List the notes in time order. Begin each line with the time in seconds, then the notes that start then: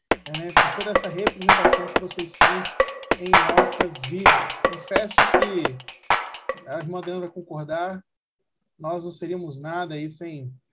0.11 kick, closed hi-hat, tambourine
0.26 closed hi-hat
0.34 open hi-hat, tambourine
0.49 tambourine
0.57 clap, tambourine
0.72 closed hi-hat
0.81 open hi-hat, tambourine
0.95 kick, cross-stick, closed hi-hat, tambourine
1.04 closed hi-hat, tambourine
1.18 closed hi-hat
1.27 kick, open hi-hat, tambourine
1.42 open hi-hat, tambourine
1.50 clap, tambourine
1.65 closed hi-hat, high bongo
1.73 cross-stick, open hi-hat, tambourine
1.88 tambourine
1.96 kick, closed hi-hat, tambourine
2.11 closed hi-hat
2.19 open hi-hat, tambourine
2.34 tambourine
2.42 clap
2.57 closed hi-hat
2.65 open hi-hat, tambourine
2.80 cross-stick, closed hi-hat, tambourine
2.88 closed hi-hat, tambourine
3.03 closed hi-hat
3.11 kick, open hi-hat, tambourine
3.26 closed hi-hat, tambourine
3.34 clap, tambourine
3.49 kick, closed hi-hat
3.57 cross-stick, open hi-hat, tambourine, high bongo
3.72 open hi-hat, tambourine
3.81 kick, closed hi-hat, tambourine
3.95 closed hi-hat
4.04 open hi-hat, tambourine
4.18 tambourine
4.27 clap, tambourine
4.42 closed hi-hat
4.50 open hi-hat, tambourine
4.65 kick, cross-stick, closed hi-hat, tambourine
4.73 closed hi-hat, tambourine
4.88 closed hi-hat
4.96 kick, open hi-hat, tambourine
5.11 open hi-hat, tambourine
5.19 clap, tambourine
5.34 closed hi-hat, high bongo
5.42 cross-stick, open hi-hat, tambourine
5.57 tambourine
5.65 kick, closed hi-hat, tambourine
5.80 closed hi-hat
5.88 open hi-hat, tambourine
6.03 tambourine
6.11 clap, tambourine
6.26 closed hi-hat
6.34 open hi-hat, tambourine
6.49 cross-stick, closed hi-hat, tambourine
6.57 closed hi-hat, tambourine
6.72 closed hi-hat
6.81 kick, open hi-hat, tambourine
6.95 closed hi-hat, tambourine
7.04 clap, tambourine
7.18 kick, closed hi-hat
7.27 cross-stick, open hi-hat, tambourine, high bongo
7.42 open hi-hat, tambourine